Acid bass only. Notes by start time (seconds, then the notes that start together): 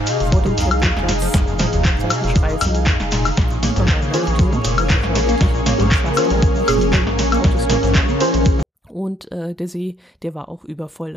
0.07 C3
0.20 A#2
0.32 G#2
0.46 F2
0.58 F2
0.83 D#2
1.08 C3
1.22 F3
1.34 F2
1.47 F2
1.59 F3
1.73 D#2
1.85 C3
1.98 G#2
2.10 C3
2.24 A#2
2.36 G#2
2.49 F2
2.61 F2
2.87 F2
3.12 A#2
3.25 F3
3.37 A#2
3.51 A#2
3.63 A#3
3.76 G#2
3.88 F3
4.01 C#3
4.14 F3
4.27 D#3
4.39 C#3
4.52 A#2
4.64 A#2
4.90 G#2
5.15 F3
5.29 A#3
5.41 A#2
5.54 A#2
5.66 A#3
5.79 G#2
5.92 F3
6.05 C#3
6.17 F3
6.30 D#3
6.42 C#3
6.56 A#2
6.68 A#2
6.93 G#2
7.19 F3
7.32 A#3
7.44 A#2
7.57 A#2
7.70 A#3
7.83 G#2
7.95 F3
8.08 C#3
8.20 F3
8.34 D#3
8.46 C#3
8.59 A#2